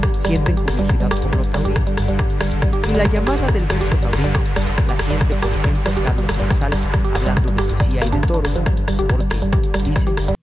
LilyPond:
<<
  \new Staff \with { instrumentName = "Synth arpeggio sound" } { \clef bass \time 4/4 \key c \dorian \tempo 4 = 139 g'16 r16 g16 r16 g16 g'16 r16 g16 r16 g16 g'16 r16 g16 r16 g16 g'16 | r16 g16 r16 g16 g'16 r16 g16 r16 g16 g'16 r16 g16 r16 g16 g'16 r16 | g16 r16 g16 g'16 r16 g16 r16 g16 g'16 r16 g16 r16 g16 g'16 r16 g16 | r16 g16 g'16 r16 g16 r16 g16 g'16 r16 g16 r16 g16 g'16 r16 g16 r16 |
g16 g'16 r16 g16 r16 g16 g'16 r16 g16 r16 bes16 d'16 r16 d'16 r16 f16 | g16 r16 g16 g'16 r16 g16 r16 g16 g'16 r16 g16 r16 g16 g'16 r16 g16 | }
  \new Staff \with { instrumentName = "Synth drone" } { \clef bass \time 4/4 \key c \dorian <g, d>1~ | <g, d>1~ | <g, d>1~ | <g, d>1~ |
<g, d>1 | <g, d>1 | }
  \new Staff \with { instrumentName = "Sub bass" } { \clef bass \time 4/4 \key c \dorian r8 g,,16 g,,16 r8 g,,16 g,,16 r8 g,,16 g,,16 r8 g,,16 g,,16 | r8 g,,16 g,,16 r8 g,,16 g,,16 r8 g,,16 g,,16 r8 g,,16 g,,16 | r8 g,,16 g,,16 r8 g,,16 g,,16 r8 g,,16 g,,16 r8 g,,16 g,,16 | r8 g,,16 g,,16 r8 g,,16 g,,16 r8 g,,16 g,,16 r8 g,,16 g,,16 |
r8 g,,16 g,,16 r8 g,,16 g,,16 r8 g,,16 g,,16 r8 g,,16 g,,16 | r8 g,,16 g,,16 r8 g,,16 g,,16 r8 g,,16 g,,16 r8 g,,16 g,,16 | }
  \new DrumStaff \with { instrumentName = "Drums" } \drummode { \time 4/4 <hh bd ss>16 hh16 <hho ss>16 hh16 <hh bd ss>16 hh16 <hho ss>16 hh16 <hh bd ss>16 hh16 <hho ss>32 hh32 hh16 <hh bd ss>16 hh16 <hho ss>16 hh16 | <hh bd ss>16 hh16 <hho ss>16 hh16 <hh bd ss>16 hh16 <hho ss>16 hh16 <hh bd ss>16 hh16 <hho ss>32 hh32 hh16 <hh bd ss>16 hh16 <hho ss>16 hh16 | <hh bd ss>16 hh16 <hho ss>16 hh16 <hh bd ss>16 hh16 <hho ss>16 hh16 <hh bd ss>16 hh16 <hho ss>32 hh32 hh16 <hh bd ss>16 hh16 <hho ss>16 hh16 | <hh bd ss>16 hh16 <hho ss>16 hh16 <hh bd ss>16 hh16 <hho ss>16 hh16 <hh bd ss>16 hh16 <hho ss>32 hh32 hh16 <hh bd ss>16 hh16 <hho ss>16 hh16 |
<hh bd ss>16 hh16 <hho ss>16 hh16 <hh bd ss>16 hh16 <hho ss>16 hh16 <hh bd ss>16 hh16 <hho ss>32 hh32 hh16 <hh bd ss>16 hh16 <hho ss>16 hh16 | <hh bd ss>16 hh16 <hho ss>16 hh16 <hh bd ss>16 hh16 <hho ss>16 hh16 <hh bd ss>16 hh16 <hho ss>32 hh32 hh16 <hh bd ss>16 hh16 <hho ss>16 hh16 | }
>>